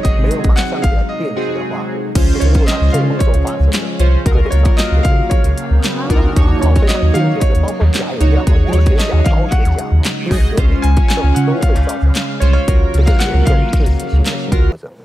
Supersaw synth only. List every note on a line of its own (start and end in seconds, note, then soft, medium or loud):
0.00 2.11 C3 medium
0.00 2.11 F#3 medium
0.00 2.11 G#3 medium
0.00 2.11 D#4 medium
2.15 4.24 C#3 medium
2.15 4.24 F3 medium
2.15 4.24 G#3 medium
2.15 4.24 C#4 medium
4.26 8.43 C#3 medium
4.26 10.53 F#3 medium
4.26 8.43 A#3 medium
4.26 6.34 F5 medium
8.47 12.64 G#3 medium
10.58 12.66 C#4 medium
10.58 14.72 F5 medium
12.68 14.72 F#3 medium
12.68 14.72 A#3 medium